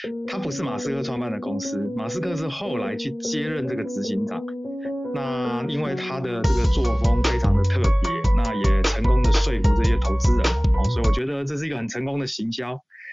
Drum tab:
CC |----------------|----------------|----------------|----------------|
HH |----------------|----------------|----------------|----------------|
CP |----------------|----------------|----------------|----------------|
SD |----------------|----------------|----------------|----------------|
BD |----------------|----------------|----------------|----------------|

CC |x---------------|----------------|----------------|
HH |x-x-x-x-x---x-x-|x-x-x-x-x---x-x-|x-x-x-x-x---x-x-|
CP |--------x-------|--------x----x--|--------x-------|
SD |--------o-------|--------o----o--|--------o-------|
BD |o-o---o---o---o-|--o---o---o-o---|o-o---o---o---o-|